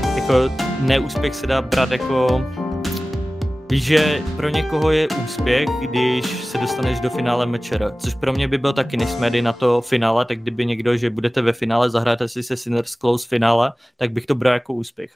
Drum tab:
CC |x---------------|----------------|----------------|--------------x-|
SD |----o-------o-o-|----o-------o-o-|----o-------o-o-|----------------|
T1 |----------------|----------------|----------------|------------o---|
T2 |----------------|----------------|----------------|-------------o--|
BD |o-o---o-o-------|o-----o-o-o-----|o-o---o-o-------|o-----o-o-o---o-|

CC |----------------|
SD |----------------|
T1 |----------------|
T2 |----------------|
BD |----------------|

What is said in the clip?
jako neúspěch se dá brát jako Víš, že pro někoho je úspěch, když se dostaneš do finále mečera, což pro mě by byl taky, než jsme na to finále, tak kdyby někdo, že budete ve finále, zahráte si se Sinners Close finále, tak bych to bral jako úspěch.